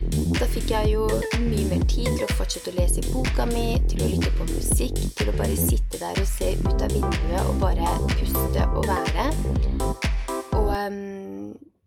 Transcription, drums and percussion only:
0, 0, Header, 1, 2, 480
1, 0, Start_track
1, 0, Tempo, 483871
1, 840, Time_signature, 4, 2, 24, 8
1, 10663, End_track
2, 0, Start_track
2, 0, Title_t, "Drums"
2, 120, Note_on_c, 9, 46, 99
2, 219, Note_off_c, 9, 46, 0
2, 354, Note_on_c, 9, 39, 123
2, 360, Note_on_c, 9, 36, 120
2, 453, Note_off_c, 9, 39, 0
2, 459, Note_off_c, 9, 36, 0
2, 600, Note_on_c, 9, 46, 90
2, 699, Note_off_c, 9, 46, 0
2, 840, Note_on_c, 9, 36, 120
2, 940, Note_off_c, 9, 36, 0
2, 1080, Note_on_c, 9, 46, 106
2, 1179, Note_off_c, 9, 46, 0
2, 1314, Note_on_c, 9, 39, 121
2, 1320, Note_on_c, 9, 36, 115
2, 1413, Note_off_c, 9, 39, 0
2, 1420, Note_off_c, 9, 36, 0
2, 1560, Note_on_c, 9, 46, 97
2, 1659, Note_off_c, 9, 46, 0
2, 1800, Note_on_c, 9, 36, 123
2, 1900, Note_off_c, 9, 36, 0
2, 2040, Note_on_c, 9, 46, 107
2, 2139, Note_off_c, 9, 46, 0
2, 2274, Note_on_c, 9, 39, 127
2, 2281, Note_on_c, 9, 36, 120
2, 2374, Note_off_c, 9, 39, 0
2, 2380, Note_off_c, 9, 36, 0
2, 2520, Note_on_c, 9, 46, 92
2, 2620, Note_off_c, 9, 46, 0
2, 2760, Note_on_c, 9, 36, 127
2, 2859, Note_off_c, 9, 36, 0
2, 3000, Note_on_c, 9, 46, 104
2, 3099, Note_off_c, 9, 46, 0
2, 3234, Note_on_c, 9, 39, 120
2, 3240, Note_on_c, 9, 36, 125
2, 3333, Note_off_c, 9, 39, 0
2, 3339, Note_off_c, 9, 36, 0
2, 3480, Note_on_c, 9, 46, 103
2, 3579, Note_off_c, 9, 46, 0
2, 3720, Note_on_c, 9, 36, 127
2, 3819, Note_off_c, 9, 36, 0
2, 3960, Note_on_c, 9, 46, 110
2, 4059, Note_off_c, 9, 46, 0
2, 4194, Note_on_c, 9, 39, 117
2, 4200, Note_on_c, 9, 36, 125
2, 4294, Note_off_c, 9, 39, 0
2, 4299, Note_off_c, 9, 36, 0
2, 4440, Note_on_c, 9, 46, 96
2, 4539, Note_off_c, 9, 46, 0
2, 4680, Note_on_c, 9, 36, 121
2, 4779, Note_off_c, 9, 36, 0
2, 4920, Note_on_c, 9, 46, 106
2, 5019, Note_off_c, 9, 46, 0
2, 5154, Note_on_c, 9, 39, 112
2, 5160, Note_on_c, 9, 36, 120
2, 5253, Note_off_c, 9, 39, 0
2, 5259, Note_off_c, 9, 36, 0
2, 5400, Note_on_c, 9, 46, 99
2, 5499, Note_off_c, 9, 46, 0
2, 5640, Note_on_c, 9, 36, 126
2, 5740, Note_off_c, 9, 36, 0
2, 5880, Note_on_c, 9, 46, 109
2, 5979, Note_off_c, 9, 46, 0
2, 6115, Note_on_c, 9, 39, 113
2, 6120, Note_on_c, 9, 36, 123
2, 6214, Note_off_c, 9, 39, 0
2, 6220, Note_off_c, 9, 36, 0
2, 6360, Note_on_c, 9, 46, 92
2, 6459, Note_off_c, 9, 46, 0
2, 6600, Note_on_c, 9, 36, 117
2, 6699, Note_off_c, 9, 36, 0
2, 6840, Note_on_c, 9, 46, 102
2, 6940, Note_off_c, 9, 46, 0
2, 7075, Note_on_c, 9, 39, 113
2, 7080, Note_on_c, 9, 36, 119
2, 7174, Note_off_c, 9, 39, 0
2, 7179, Note_off_c, 9, 36, 0
2, 7320, Note_on_c, 9, 46, 93
2, 7419, Note_off_c, 9, 46, 0
2, 7560, Note_on_c, 9, 36, 123
2, 7659, Note_off_c, 9, 36, 0
2, 7800, Note_on_c, 9, 46, 96
2, 7899, Note_off_c, 9, 46, 0
2, 8035, Note_on_c, 9, 39, 110
2, 8040, Note_on_c, 9, 36, 121
2, 8134, Note_off_c, 9, 39, 0
2, 8139, Note_off_c, 9, 36, 0
2, 8281, Note_on_c, 9, 46, 86
2, 8380, Note_off_c, 9, 46, 0
2, 8520, Note_on_c, 9, 36, 113
2, 8619, Note_off_c, 9, 36, 0
2, 8760, Note_on_c, 9, 46, 97
2, 8860, Note_off_c, 9, 46, 0
2, 8994, Note_on_c, 9, 39, 110
2, 9000, Note_on_c, 9, 36, 112
2, 9094, Note_off_c, 9, 39, 0
2, 9100, Note_off_c, 9, 36, 0
2, 9240, Note_on_c, 9, 46, 91
2, 9339, Note_off_c, 9, 46, 0
2, 9480, Note_on_c, 9, 36, 115
2, 9580, Note_off_c, 9, 36, 0
2, 9721, Note_on_c, 9, 46, 94
2, 9820, Note_off_c, 9, 46, 0
2, 9955, Note_on_c, 9, 39, 113
2, 9960, Note_on_c, 9, 36, 116
2, 10054, Note_off_c, 9, 39, 0
2, 10059, Note_off_c, 9, 36, 0
2, 10200, Note_on_c, 9, 46, 89
2, 10299, Note_off_c, 9, 46, 0
2, 10441, Note_on_c, 9, 36, 112
2, 10540, Note_off_c, 9, 36, 0
2, 10663, End_track
0, 0, End_of_file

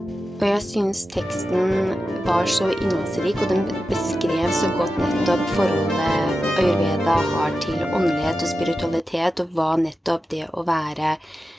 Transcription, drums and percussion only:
0, 0, Header, 1, 2, 480
1, 0, Start_track
1, 0, Tempo, 362538
1, 102, Time_signature, 6, 3, 24, 8
1, 11915, End_track
2, 0, Start_track
2, 0, Title_t, "Drums"
2, 97, Note_on_c, 9, 35, 41
2, 97, Note_on_c, 9, 38, 40
2, 230, Note_off_c, 9, 35, 0
2, 230, Note_off_c, 9, 38, 0
2, 813, Note_on_c, 9, 35, 48
2, 813, Note_on_c, 9, 38, 34
2, 946, Note_off_c, 9, 35, 0
2, 946, Note_off_c, 9, 38, 0
2, 1526, Note_on_c, 9, 35, 78
2, 1526, Note_on_c, 9, 38, 67
2, 1526, Note_on_c, 9, 49, 51
2, 1659, Note_off_c, 9, 35, 0
2, 1659, Note_off_c, 9, 38, 0
2, 1659, Note_off_c, 9, 49, 0
2, 2012, Note_on_c, 9, 38, 52
2, 2144, Note_off_c, 9, 38, 0
2, 2255, Note_on_c, 9, 35, 81
2, 2255, Note_on_c, 9, 38, 69
2, 2388, Note_off_c, 9, 35, 0
2, 2388, Note_off_c, 9, 38, 0
2, 2742, Note_on_c, 9, 38, 50
2, 2875, Note_off_c, 9, 38, 0
2, 2978, Note_on_c, 9, 35, 79
2, 2978, Note_on_c, 9, 38, 67
2, 3110, Note_off_c, 9, 35, 0
2, 3110, Note_off_c, 9, 38, 0
2, 3707, Note_on_c, 9, 35, 73
2, 3707, Note_on_c, 9, 38, 66
2, 3840, Note_off_c, 9, 35, 0
2, 3840, Note_off_c, 9, 38, 0
2, 4421, Note_on_c, 9, 35, 78
2, 4421, Note_on_c, 9, 38, 68
2, 4554, Note_off_c, 9, 35, 0
2, 4554, Note_off_c, 9, 38, 0
2, 4910, Note_on_c, 9, 38, 53
2, 5042, Note_off_c, 9, 38, 0
2, 5145, Note_on_c, 9, 35, 79
2, 5145, Note_on_c, 9, 38, 84
2, 5277, Note_off_c, 9, 35, 0
2, 5277, Note_off_c, 9, 38, 0
2, 5624, Note_on_c, 9, 38, 52
2, 5757, Note_off_c, 9, 38, 0
2, 5860, Note_on_c, 9, 35, 78
2, 5860, Note_on_c, 9, 38, 69
2, 5992, Note_off_c, 9, 35, 0
2, 5992, Note_off_c, 9, 38, 0
2, 6592, Note_on_c, 9, 35, 84
2, 6592, Note_on_c, 9, 38, 78
2, 6724, Note_off_c, 9, 35, 0
2, 6724, Note_off_c, 9, 38, 0
2, 7308, Note_on_c, 9, 35, 83
2, 7308, Note_on_c, 9, 38, 68
2, 7308, Note_on_c, 9, 49, 32
2, 7440, Note_off_c, 9, 35, 0
2, 7440, Note_off_c, 9, 38, 0
2, 7440, Note_off_c, 9, 49, 0
2, 7797, Note_on_c, 9, 38, 53
2, 7929, Note_off_c, 9, 38, 0
2, 8036, Note_on_c, 9, 35, 85
2, 8036, Note_on_c, 9, 38, 86
2, 8168, Note_off_c, 9, 35, 0
2, 8168, Note_off_c, 9, 38, 0
2, 8515, Note_on_c, 9, 38, 58
2, 8647, Note_off_c, 9, 38, 0
2, 8751, Note_on_c, 9, 35, 86
2, 8751, Note_on_c, 9, 38, 72
2, 8884, Note_off_c, 9, 35, 0
2, 8884, Note_off_c, 9, 38, 0
2, 9461, Note_on_c, 9, 35, 86
2, 9461, Note_on_c, 9, 38, 67
2, 9593, Note_off_c, 9, 35, 0
2, 9593, Note_off_c, 9, 38, 0
2, 10181, Note_on_c, 9, 35, 75
2, 10181, Note_on_c, 9, 38, 74
2, 10313, Note_off_c, 9, 35, 0
2, 10313, Note_off_c, 9, 38, 0
2, 10657, Note_on_c, 9, 38, 53
2, 10789, Note_off_c, 9, 38, 0
2, 10897, Note_on_c, 9, 35, 79
2, 10897, Note_on_c, 9, 38, 71
2, 11029, Note_off_c, 9, 35, 0
2, 11029, Note_off_c, 9, 38, 0
2, 11366, Note_on_c, 9, 38, 50
2, 11498, Note_off_c, 9, 38, 0
2, 11612, Note_on_c, 9, 35, 69
2, 11612, Note_on_c, 9, 38, 60
2, 11744, Note_off_c, 9, 35, 0
2, 11744, Note_off_c, 9, 38, 0
2, 11915, End_track
0, 0, End_of_file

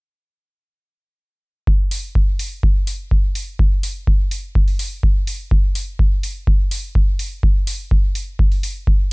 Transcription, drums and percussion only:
0, 0, Header, 1, 2, 480
1, 0, Start_track
1, 0, Tempo, 480000
1, 1673, Time_signature, 4, 2, 24, 8
1, 9121, End_track
2, 0, Start_track
2, 0, Title_t, "Drums"
2, 1673, Note_on_c, 9, 36, 115
2, 1773, Note_off_c, 9, 36, 0
2, 1913, Note_on_c, 9, 46, 75
2, 2013, Note_off_c, 9, 46, 0
2, 2153, Note_on_c, 9, 36, 95
2, 2253, Note_off_c, 9, 36, 0
2, 2394, Note_on_c, 9, 46, 70
2, 2494, Note_off_c, 9, 46, 0
2, 2633, Note_on_c, 9, 36, 115
2, 2733, Note_off_c, 9, 36, 0
2, 2872, Note_on_c, 9, 46, 74
2, 2972, Note_off_c, 9, 46, 0
2, 3113, Note_on_c, 9, 36, 97
2, 3213, Note_off_c, 9, 36, 0
2, 3353, Note_on_c, 9, 46, 67
2, 3453, Note_off_c, 9, 46, 0
2, 3594, Note_on_c, 9, 36, 120
2, 3694, Note_off_c, 9, 36, 0
2, 3834, Note_on_c, 9, 46, 81
2, 3934, Note_off_c, 9, 46, 0
2, 4074, Note_on_c, 9, 36, 105
2, 4174, Note_off_c, 9, 36, 0
2, 4313, Note_on_c, 9, 46, 69
2, 4413, Note_off_c, 9, 46, 0
2, 4554, Note_on_c, 9, 36, 117
2, 4654, Note_off_c, 9, 36, 0
2, 4676, Note_on_c, 9, 46, 32
2, 4776, Note_off_c, 9, 46, 0
2, 4793, Note_on_c, 9, 46, 78
2, 4893, Note_off_c, 9, 46, 0
2, 5033, Note_on_c, 9, 36, 100
2, 5133, Note_off_c, 9, 36, 0
2, 5274, Note_on_c, 9, 46, 68
2, 5374, Note_off_c, 9, 46, 0
2, 5513, Note_on_c, 9, 36, 122
2, 5613, Note_off_c, 9, 36, 0
2, 5753, Note_on_c, 9, 46, 83
2, 5853, Note_off_c, 9, 46, 0
2, 5993, Note_on_c, 9, 36, 103
2, 6093, Note_off_c, 9, 36, 0
2, 6234, Note_on_c, 9, 46, 71
2, 6334, Note_off_c, 9, 46, 0
2, 6473, Note_on_c, 9, 36, 121
2, 6573, Note_off_c, 9, 36, 0
2, 6713, Note_on_c, 9, 46, 81
2, 6813, Note_off_c, 9, 46, 0
2, 6953, Note_on_c, 9, 36, 104
2, 7053, Note_off_c, 9, 36, 0
2, 7193, Note_on_c, 9, 46, 69
2, 7293, Note_off_c, 9, 46, 0
2, 7432, Note_on_c, 9, 36, 116
2, 7532, Note_off_c, 9, 36, 0
2, 7672, Note_on_c, 9, 46, 84
2, 7772, Note_off_c, 9, 46, 0
2, 7913, Note_on_c, 9, 36, 104
2, 8013, Note_off_c, 9, 36, 0
2, 8152, Note_on_c, 9, 46, 71
2, 8252, Note_off_c, 9, 46, 0
2, 8393, Note_on_c, 9, 36, 116
2, 8493, Note_off_c, 9, 36, 0
2, 8516, Note_on_c, 9, 46, 32
2, 8616, Note_off_c, 9, 46, 0
2, 8633, Note_on_c, 9, 46, 80
2, 8733, Note_off_c, 9, 46, 0
2, 8873, Note_on_c, 9, 36, 106
2, 8973, Note_off_c, 9, 36, 0
2, 9121, End_track
0, 0, End_of_file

